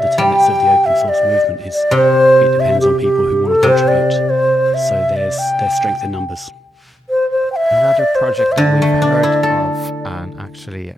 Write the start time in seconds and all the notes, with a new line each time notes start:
Already playing: C3
0.00 E5
0.18 G3 G5
0.86 E5
1.09 D5
1.74 D5
1.91 C3
1.96 C5
2.60 E5
2.81 G4
3.02 G4
3.47 A4
3.63 C3
3.68 C5
3.88 D5
4.30 C5
4.74 E5
5.16 D5
5.38 G5
7.10 C5
7.31 C5
7.52 E5 G5
7.95 D5 E5
8.15 C5
8.37 C5
8.52 E5
8.57 D3 D5
8.82 A3
9.02 D4
9.23 E4
9.43 A4